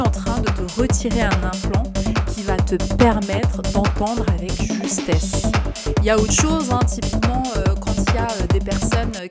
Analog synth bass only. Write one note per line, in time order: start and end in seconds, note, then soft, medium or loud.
0.26 0.32 G1 medium
0.37 0.43 G1 medium
0.58 0.64 G1 medium
0.79 0.85 G1 medium
1.11 1.17 F1 medium
1.21 1.27 G1 medium
1.42 1.48 A1 medium
1.64 1.69 A1 medium
1.95 2.01 G1 medium
2.06 2.12 G1 medium
2.27 2.33 G1 medium
2.48 2.54 G1 medium
2.80 2.86 G1 loud
2.90 2.96 G1 medium
3.11 3.17 G1 medium
3.33 3.38 G2 medium
3.64 3.70 G1 medium
3.75 3.81 G1 medium
3.96 4.02 G1 medium
4.17 4.23 G1 medium
4.49 4.55 F1 loud
4.59 4.65 G1 medium
5.33 5.39 G1 medium
5.44 5.50 G1 medium
5.65 5.71 G1 medium
5.86 5.92 G1 medium
6.18 6.24 G1 medium
6.28 6.34 G1 medium
6.50 6.55 G1 medium
6.71 6.77 G2 medium
7.02 7.08 G1 medium
7.13 7.19 G1 medium
7.34 7.40 G1 medium
7.55 7.61 G1 medium
7.87 7.93 G1 medium
7.97 8.03 G1 medium
8.19 8.24 G2 medium
8.40 8.46 A#1 medium
8.71 8.77 G1 medium
8.82 8.88 G1 medium
9.03 9.09 G1 medium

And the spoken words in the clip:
en train de te retirer un implant qui va te permettre d'entendre avec justesse. Il y a autre chose, hein, typiquement euh, quand il y a euh, des personnes